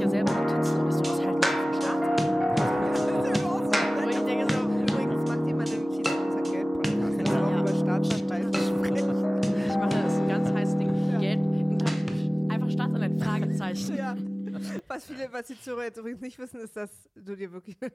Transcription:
Already playing: C#2 D#3 G3 B3 C#4 D#4 F#4 B4
0.25 D#2 D#3 F#3 A#3 C#4 D#4 F4, kick, closed hi-hat
0.30 A#4
0.66 closed hi-hat
1.04 B1, closed hi-hat
1.42 F#3 C#4 D#4, clap, closed hi-hat
1.46 F4 A#4
1.81 C#5, closed hi-hat
2.02 F5
2.18 B1, kick, closed hi-hat
2.41 F#5
2.57 C#2 C#3 G#3 B3 C#4 D#4 F#4, kick, closed hi-hat
2.62 B4
2.96 closed hi-hat
3.35 C#2, kick, closed hi-hat
3.72 G#3 C#4 D#4 F#4, clap, closed hi-hat
3.77 A#4
4.12 closed hi-hat
4.49 C#2, kick, closed hi-hat
4.88 D#2 F#3 C#4 D#4 F4, kick, closed hi-hat
4.93 A#4
5.26 closed hi-hat
5.66 C#2, closed hi-hat
6.04 F#3 C#4 D#4, cross-stick, closed hi-hat
6.09 F4 A#4
6.45 closed hi-hat
6.84 C#2, kick, closed hi-hat
7.25 D#2 G3 C#4 D#4, kick, closed hi-hat
7.29 F#4 B4
7.67 closed hi-hat
8.10 C#2, kick, closed hi-hat
8.53 G3 C#4 D#4 F#4, cross-stick, closed hi-hat
8.58 B4
8.98 C#5, closed hi-hat
9.24 D#5
9.43 C#2, kick, closed hi-hat
9.70 G5
9.83 G3
9.88 D#2 C#4, kick, ride
9.93 D#4
9.99 F#4
10.04 B4
11.86 snare
12.08 kick

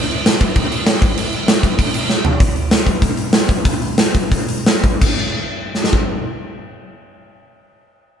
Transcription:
0.11 crash
0.26 snare, crash
0.40 kick, crash
0.56 kick, crash
0.72 crash
0.86 snare, crash
1.02 kick, crash
1.17 crash
1.33 crash
1.48 snare, crash
1.63 kick, crash
1.79 kick, crash
1.94 crash
2.10 snare
2.25 floor tom
2.40 kick, open hi-hat
2.56 open hi-hat
2.71 snare, open hi-hat
2.87 kick, open hi-hat
3.02 kick, open hi-hat
3.17 open hi-hat
3.33 snare, open hi-hat
3.48 kick, open hi-hat
3.65 kick, open hi-hat
3.82 open hi-hat
3.98 snare, open hi-hat
4.15 kick, open hi-hat
4.32 kick, open hi-hat
4.49 open hi-hat
4.66 snare, open hi-hat
4.84 kick, open hi-hat
5.02 kick, crash
5.75 snare
5.84 snare
5.93 kick

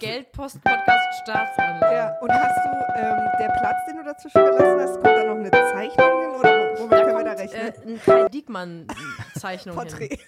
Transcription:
0.66 G5
0.88 F#5
1.35 G5
1.59 G5
1.82 E5
2.29 F#5
2.36 F#5
2.44 F#5
2.50 F#5
2.57 F#5
2.66 F#5
2.73 F#5
2.81 F#5
2.89 F#5
2.96 F#5
3.03 F#5
3.11 F#5
3.18 F#5
3.26 F#5
3.34 F#5
3.41 F#5
3.49 F#5
3.57 F#5
3.64 F#5
3.72 F#5
4.36 G4 E5
4.60 F#4 D5
5.05 A4 F#5
5.53 B4 G5
5.99 C5 G5
6.44 A4 F#5
6.92 G4 E5
8.08 G4 E5

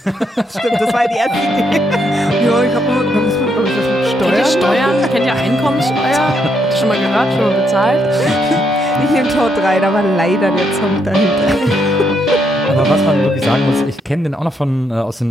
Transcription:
0.59 F5
1.16 G5
1.34 G2 D3 G3 F5
1.73 D5
1.92 F5
2.31 G2 D3 G3 D5
2.50 D5
2.89 B4
3.08 B4
3.47 A#4
3.65 C3 G3 C4 C5
4.06 A#4
4.26 C5
4.62 C3 G3 C4
5.20 E5
5.79 G5
5.96 C3 G3 C4
6.36 E5
6.55 D5
6.94 C3 G3 C4 E5
7.40 C#5
7.51 D5
8.27 D3 A3 D4 F#5
9.24 D3 A3 D4
10.57 G2 D3 G3
10.96 G2 D3
11.14 C#3 G#3 C#4 D5
11.53 A#4
11.71 G2 D3 G3 B4
12.10 G2 D3 B4
12.27 D3 A3 D4 D5
12.66 G2 D3 D5
12.85 G2 D3 G3
13.18 C5
13.24 G2 D3
13.42 C#3 G#3 C#4

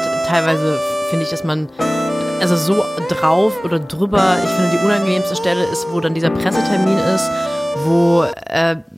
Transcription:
Already playing: E3 C4 D4 G4 E5
0.33 E5
0.47 D5
1.79 E3 A#3 C4 D4 A4 E5
2.10 D5
2.70 D5
3.00 C5
3.60 A#4
4.15 F3 A#3 C#4 G4 F5
4.22 D4
4.45 E5
5.03 D5
5.35 A#4
5.93 A4
6.24 F3 A#3 D4 G4
6.53 E3 A#3 C4 D4 G5 A5
6.86 E5
7.47 D5
7.75 A#4

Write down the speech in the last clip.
teilweise finde ich, dass man also so drauf oder drüber, ich finde die unangenehmste Stelle ist, wo dann dieser Pressetermin ist, wo äh,